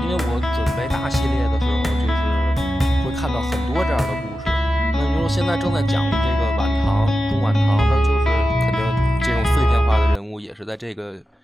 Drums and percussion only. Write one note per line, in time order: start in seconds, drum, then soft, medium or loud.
0.19 cajon slap medium
0.43 cajon slap soft
0.66 cajon bass medium
0.90 cajon bass medium
1.14 cajon bass loud
1.38 cajon slap soft
1.62 cajon slap soft
1.85 cajon slap loud
2.09 cajon slap soft
2.33 cajon slap soft
2.57 cajon bass medium
2.80 cajon bass loud
3.04 cajon slap soft
3.28 cajon slap soft
3.52 cajon slap medium
3.76 cajon slap soft
3.99 cajon bass medium
3.99 cajon slap medium